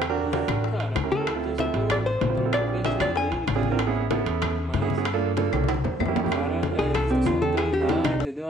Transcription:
Already playing: upright bass E2
0.02 high bongo, high conga, high timbale, claves
0.09 grand piano D4 F#4 G4 A#4
0.17 high bongo, high conga
0.33 grand piano D4 F#4 G4 A#4, high bongo, high conga, high timbale
0.48 upright bass A1, high bongo, high conga, high timbale, claves
0.64 high bongo, high conga
0.80 high bongo, high conga, high timbale
0.95 upright bass D2, high bongo, low bongo, high conga, high timbale, claves
1.04 grand piano C#4 E4 G4 A#4
1.12 hollow-body jazz guitar A4, high conga
1.19 grand piano C#4 E4 G4 A#4
1.27 high bongo, high conga, high timbale, claves
1.35 grand piano C4 E4 F4 A4
1.43 high bongo, high conga
1.58 grand piano C4 E4 F4 A4, hollow-body jazz guitar E5, high bongo, high conga, high timbale
1.74 upright bass A1, high bongo, high timbale
1.90 hollow-body jazz guitar D5, high bongo, high conga, low conga, high timbale, claves
2.06 hollow-body jazz guitar C5, high bongo, high conga
2.21 upright bass A#1, high bongo, low bongo, high conga, high timbale, low timbale
2.29 grand piano C4 E4 F4 C5
2.37 high conga
2.45 grand piano C4 E4 F4 A4
2.53 hollow-body jazz guitar D5, high bongo, high conga, high timbale, claves
2.61 grand piano C4 D4 F4 G#4
2.69 high bongo, high conga
2.85 grand piano C4 D4 F4 G#4, hollow-body jazz guitar E5, high bongo, high conga, high timbale
3.00 upright bass F2, hollow-body jazz guitar D5, high bongo, high conga, high timbale, claves
3.16 hollow-body jazz guitar G#5, high bongo, high conga
3.32 upright bass A#1, high bongo, high conga, high timbale
3.47 upright bass A1, high bongo, low bongo, high conga, high timbale, claves
3.55 grand piano C4 D4 F4 G#4
3.63 high conga
3.71 grand piano C4 D4 F4 A#4
3.79 high bongo, high conga, high timbale, claves
3.87 grand piano B3 C#4 E4 G#4
3.95 high bongo, high conga
4.11 grand piano B3 C#4 E4 A4, high bongo, high conga, high timbale
4.26 upright bass E2, high bongo, high timbale
4.42 high bongo, high conga, low conga, high timbale, claves
4.58 high bongo, high conga
4.74 upright bass G2, high bongo, low bongo, high conga, high timbale
4.82 grand piano B3 C#4 E4 G#4
4.90 high conga
4.97 grand piano B3 C#4 E4 G#4
5.05 high bongo, high timbale, claves
5.13 grand piano A#3 D4 F4 A4
5.21 high bongo, high conga
5.37 grand piano A#3 D4 F4 A4, high bongo, high conga, high timbale
5.52 upright bass C2, high conga, high timbale, claves
5.64 high conga
5.68 high bongo, high timbale
5.74 high conga
5.84 upright bass E2, grand piano C5, high bongo, low conga, low timbale
5.99 upright bass F2, grand piano E5, high bongo, low bongo, low timbale, claves
6.06 grand piano A#3 C#4 E4 G4, low conga
6.16 grand piano G5, low conga, low timbale
6.24 grand piano A#3 C#4 E4 G4, low conga
6.32 grand piano A3 C4 D4 G4, high bongo, high conga, high timbale, claves
6.47 high bongo, high conga
6.63 high bongo, high conga, high timbale
6.71 grand piano A3 C4 D4 F4
6.78 upright bass C2, hollow-body jazz guitar G#4, high bongo, high timbale
6.94 hollow-body jazz guitar A4, high bongo, high conga, low conga, high timbale, claves
7.10 grand piano A3 C4 D4 G4, hollow-body jazz guitar C4, high bongo, high conga
7.26 upright bass E2, hollow-body jazz guitar F4, high bongo, low bongo, high conga, high timbale, low timbale
7.42 grand piano A3 C4 D4 G4, hollow-body jazz guitar A4, high conga
7.57 hollow-body jazz guitar G#4, high bongo, high timbale, claves
7.73 hollow-body jazz guitar G4, high bongo, high conga
7.82 grand piano G#3 C4 D4 G4
7.89 hollow-body jazz guitar E4, high bongo, high conga, high timbale
8.04 upright bass C2, hollow-body jazz guitar D#4, high bongo, high conga, high timbale, claves
8.13 grand piano G#3 C4 D4 G4
8.20 hollow-body jazz guitar D4, high bongo, high conga

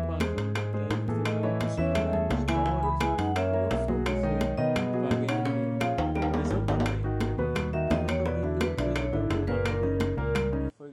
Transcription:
Already playing: fingered electric bass E2, grand piano E3 E4 E5
0.03 high bongo, high conga
0.20 grand piano G#3 G#4 C5, high bongo, high conga, high timbale, claves
0.37 fingered electric bass G#2, high bongo, high conga, high timbale
0.55 grand piano G#3 G#4 C5, high bongo, high conga, high timbale, claves
0.73 grand piano G#3 G#4 C5, high bongo, high conga
0.90 fingered electric bass A2, high bongo, low bongo, high conga, high timbale
1.08 grand piano E3 G#4 A4, high conga
1.25 alto flute A3, vibraphone D#5, high bongo, high conga, high timbale, claves
1.43 grand piano E3 E4 C#5, high bongo, high conga
1.60 high bongo, high conga, high timbale
1.77 fingered electric bass E2, grand piano E3 E4 E5, alto flute C#4, vibraphone E5, high bongo, high conga
1.95 grand piano G#3 G#4 A4, high bongo, high conga, low conga, high timbale, claves
2.13 grand piano A3 G#4 A4, high bongo, high conga, low conga
2.30 fingered electric bass C#2, high bongo, low bongo, high conga, high timbale, low timbale
2.48 grand piano E3 E4 E5, alto flute E4, vibraphone G#5, high conga, high timbale, claves
2.65 grand piano E3 E4 E5, high bongo, high conga
2.83 alto flute G#4, vibraphone B5, high bongo, high conga
3.00 grand piano G#3 G#4 B4, alto flute E4, vibraphone G#5, high bongo, high conga, high timbale, claves
3.18 fingered electric bass F#2, alto flute D#4, vibraphone F#5, high bongo, high conga, high timbale
3.35 grand piano A#3 A#4 C#5, alto flute C#4, vibraphone E5, high bongo, high conga, high timbale, claves
3.53 grand piano A#3 A#4 C#5, high bongo, high conga
3.71 fingered electric bass B1, high bongo, low bongo, high conga, high timbale, low timbale
3.88 grand piano F#3 F#4 G#4, high conga
4.05 alto flute G#3, vibraphone C#5, high bongo, high timbale, claves
4.23 grand piano D#3 D#4 D#5, high bongo, high conga
4.41 high bongo, high conga, high timbale
4.58 fingered electric bass B2, grand piano D#3 D#4 D#5, alto flute B3, vibraphone D#5, high bongo, high conga
4.76 grand piano F#3 F#4 G#4, high bongo, high conga, low conga, high timbale, claves
4.93 grand piano F#3 F#4 G#4, high bongo, high conga
5.10 fingered electric bass A#2, high bongo, low bongo, high conga, high timbale
5.28 grand piano C#3 C#4 C#5, alto flute D#4, vibraphone F#5, high timbale, claves
5.45 grand piano C#3 C#4 C#5, alto flute A#3, vibraphone C#5, high bongo, high conga
5.63 high bongo, high conga
5.80 grand piano F3 F4 G#4, alto flute C#4, vibraphone F5, high bongo, high conga, high timbale, claves
5.98 fingered electric bass D#2, alto flute D#4, vibraphone G5, high bongo, high conga, high timbale
6.15 grand piano G3 G4 A#4, high bongo, high conga, claves
6.22 high timbale
6.34 grand piano G3 G4 A#4, high conga, low timbale
6.45 low timbale
6.50 fingered electric bass G#1, low bongo, high conga
6.68 grand piano D#3 D#4 F#4, low bongo, high conga, low timbale
6.80 low timbale
6.86 high bongo, high timbale, claves
7.03 grand piano D#3 D#4 F#4, high bongo, high conga
7.20 high bongo, high conga, high timbale
7.38 fingered electric bass D#2, grand piano B2 B3 B4, high bongo, high conga
7.55 high bongo, high conga, low conga, high timbale, claves
7.73 grand piano D#3 D#4 F#4, vibraphone E5, high bongo, high conga
7.90 fingered electric bass E2, grand piano D#3 D#4 F#4, vibraphone D#5, high bongo, low bongo, high conga, high timbale, low timbale
8.08 vibraphone C#5, high conga, high timbale, claves
8.25 grand piano B2 B3 B4, vibraphone D5, high bongo, high conga
8.43 grand piano D3 D4 E4, vibraphone F#4, high bongo, high conga
8.61 vibraphone B4, high bongo, high conga, high timbale, claves
8.78 fingered electric bass B1, grand piano D3 D4 E4, vibraphone D5, high bongo, high conga, high timbale
8.95 vibraphone C#5, high bongo, high conga, high timbale, claves
9.12 fingered electric bass G#1, grand piano D3 D4 E4, vibraphone E4, high bongo, high conga
9.30 fingered electric bass F#1, vibraphone G#4, high bongo, low bongo, high conga, high timbale
9.47 grand piano A#2 A#3 A#4, vibraphone B4, high conga
9.65 vibraphone A#4, high bongo, high conga, high timbale, claves
9.82 grand piano C#3 C#4 D#4, high bongo, high conga
10.00 high bongo, high conga, high timbale
10.17 fingered electric bass C#2, grand piano A#2 A#3 A#4, high bongo, high conga
10.35 high bongo, high conga, low conga, high timbale, claves
10.52 grand piano C#3 C#4 D#4, high bongo, high conga

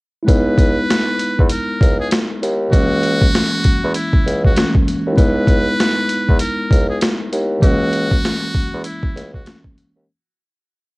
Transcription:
0.23 tine electric piano G#3 B3 E4
0.27 bassoon C#2, tine electric piano D#4, muted trumpet B4, kick, closed hi-hat
0.58 kick, closed hi-hat
0.90 snare, closed hi-hat
1.19 closed hi-hat
1.39 bassoon E2, kick
1.50 muted trumpet A#4, closed hi-hat
1.81 bassoon C#2, kick, closed hi-hat
2.00 muted trumpet G#4
2.11 snare, closed hi-hat
2.42 bassoon D#2, closed hi-hat
2.71 bassoon C#2, tine electric piano E3 G#3 A#3, muted trumpet F#4, kick, closed hi-hat
2.76 tine electric piano C#4
3.03 closed hi-hat
3.22 kick
3.35 snare, closed hi-hat
3.64 kick, closed hi-hat
3.84 bassoon E2
3.94 muted trumpet E4, closed hi-hat
4.13 kick
4.26 bassoon C#2, closed hi-hat
4.44 muted trumpet F#4, kick
4.55 tine electric piano E3 G#3 A#3 C#4, snare, closed hi-hat
4.75 kick
4.88 closed hi-hat
5.06 bassoon D#2
5.12 tine electric piano G#3 B3 E4
5.17 bassoon C#2, tine electric piano D#4, muted trumpet B4, kick, closed hi-hat
5.47 kick, closed hi-hat
5.80 snare, closed hi-hat
6.09 closed hi-hat
6.29 bassoon E2, kick
6.39 muted trumpet A#4, closed hi-hat
6.71 bassoon C#2, kick, closed hi-hat
6.89 muted trumpet G#4
7.01 snare, closed hi-hat
7.32 bassoon D#2, closed hi-hat
7.60 bassoon C#2, tine electric piano E3 G#3 A#3, muted trumpet F#4, kick, closed hi-hat
7.66 tine electric piano C#4
7.93 closed hi-hat
8.11 kick
8.25 snare, closed hi-hat
8.54 kick, open hi-hat
8.74 bassoon E2
8.84 muted trumpet E4, closed hi-hat
9.03 kick
9.16 bassoon C#2, snare, closed hi-hat
9.34 muted trumpet F#4, kick
9.45 tine electric piano E3 G#3 A#3 C#4, snare, closed hi-hat
9.64 kick
9.78 closed hi-hat
9.96 bassoon D#2

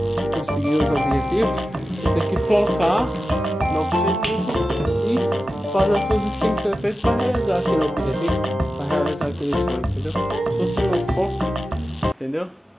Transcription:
Already playing: upright bass G1, trombone A#2, clean electric guitar A#4
0.17 upright piano D4 G4 A#4, bombo rim, high conga, short guiro
0.32 trombone C3, clean electric guitar C5, bombo rim, short guiro
0.47 upright bass G1, trombone D3, clean electric guitar D5, bombo rim, low conga, long guiro
0.64 trombone D3, clean electric guitar D5
0.79 upright bass A#1, trombone A#3, upright piano D4 G4 A#4, clean electric guitar F5, bombo low, bombo rim, high conga, short guiro
0.95 trombone C4, clean electric guitar G5, bombo rim, short guiro
1.11 upright bass C2, bombo low, bombo rim, low conga, long guiro
1.42 upright piano D#4 G4 C5, bombo rim, high conga, short guiro
1.57 bombo rim, short guiro
1.73 upright bass C2, bombo rim, low conga, long guiro
1.90 high conga
1.98 trombone D#3, clean electric guitar C5
2.04 upright bass G2, trombone C3, upright piano D#4 G4 C5, clean electric guitar A#4, bombo low, bombo rim, high conga, low conga, short guiro
2.20 bombo rim, short guiro
2.35 upright bass C2, trombone C3, clean electric guitar A#4, bombo low, bombo rim, long guiro
2.67 upright piano D#4 G4 C5, bombo rim, high conga, short guiro
2.82 trombone D#3, clean electric guitar C5, bombo rim, short guiro
2.98 upright bass C2, bombo rim, low conga, long guiro
3.14 high conga
3.29 upright bass G2, trombone G3, upright piano D#4 G4 C5, clean electric guitar D#5, bombo low, bombo rim, high conga, short guiro
3.44 bombo rim, short guiro
3.60 upright bass F2, trombone C4, clean electric guitar G5, bombo low, bombo rim, low conga, long guiro
3.91 trombone A3, upright piano F4 A4 C5, clean electric guitar A5, bombo rim, high conga, short guiro
4.07 bombo rim, high conga, short guiro
4.23 upright bass F2, bombo rim, long guiro
4.27 low conga
4.38 high conga
4.49 low conga
4.54 upright bass C2, trombone A2, upright piano F4 A4 C5, clean electric guitar A4, bombo low, bombo rim, short guiro
4.59 low conga
4.69 trombone A2, clean electric guitar A4, bombo rim, low conga, short guiro
4.80 low conga
4.85 upright bass G2, trombone A#2, clean electric guitar A#4, bombo low, bombo rim, long guiro
5.17 upright piano D4 G4 A#4, bombo rim, high conga, short guiro
5.32 trombone C3, clean electric guitar C5, bombo rim, short guiro
5.47 upright bass G2, trombone D3, clean electric guitar D5, bombo rim, low conga, long guiro
5.64 trombone D3, clean electric guitar D5
5.79 upright bass D2, upright piano D4 G4 A#4, bombo low, bombo rim, high conga, short guiro
5.94 trombone C4, clean electric guitar G5, bombo rim, short guiro
6.10 upright bass C2, bombo low, bombo rim, long guiro
6.41 upright piano D#4 G4 C5, bombo rim, high conga, short guiro
6.57 bombo rim, short guiro
6.72 upright bass C2, bombo rim, low conga, long guiro
7.03 upright bass G2, trombone C3, upright piano D#4 G4 C5, clean electric guitar A#4, bombo low, bombo rim, high conga, short guiro
7.18 trombone C3, clean electric guitar A#4, bombo rim, short guiro
7.34 upright bass C2, trombone C3, clean electric guitar A#4, bombo low, bombo rim, long guiro
7.65 trombone C3, upright piano D#4 G4 C5, clean electric guitar A#4, bombo rim, high conga, short guiro
7.81 trombone D3, clean electric guitar C5, bombo rim, short guiro
7.97 upright bass C2, trombone G3, clean electric guitar D#5, bombo rim, low conga, long guiro
8.13 trombone D#3, clean electric guitar C5, high conga
8.28 upright bass G2, upright piano D#4 G4 C5, bombo low, bombo rim, high conga, short guiro
8.44 trombone C3, clean electric guitar C5, bombo rim, short guiro
8.60 upright bass F2, bombo low, bombo rim, low conga, long guiro
8.90 upright piano F4 A4 C5, bombo rim, high conga, short guiro
9.06 bombo rim, short guiro
9.21 upright bass F2, bombo rim, low conga, long guiro
9.53 upright bass C2, upright piano F4 A4 C5, bombo low, bombo rim, high conga, low conga, short guiro
9.68 bombo rim, short guiro
9.84 upright bass G1, bombo low, bombo rim, long guiro
10.15 upright piano D4 G4 A#4, clean electric guitar C5, bombo rim, high conga, short guiro
10.30 clean electric guitar A#4, bombo rim, short guiro
10.46 upright bass A#1, bombo rim, low conga, long guiro
10.61 high conga
10.76 upright bass A#1, upright piano D4 G4 A#4, clean electric guitar G4, bombo low, bombo rim, high conga, short guiro
10.93 clean electric guitar F4, bombo rim, short guiro
11.08 upright bass C2, clean electric guitar G4, bombo low, bombo rim, low conga, long guiro
11.41 upright piano D#4 G4 C5, bombo rim, high conga, short guiro
11.56 bombo rim, short guiro
11.71 upright bass D#2, bombo rim, low conga, long guiro
12.03 upright bass A1, upright piano D#4 G4 C5, bombo low, bombo rim, high conga, low conga, short guiro

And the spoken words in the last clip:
conseguir os objetivos, você tem que focar no objetivo e fazer as coisas que tem que ser feitas para realizar aquele objetivo, para realizar aquele sonho, entendeu? Se você não foca, entendeu?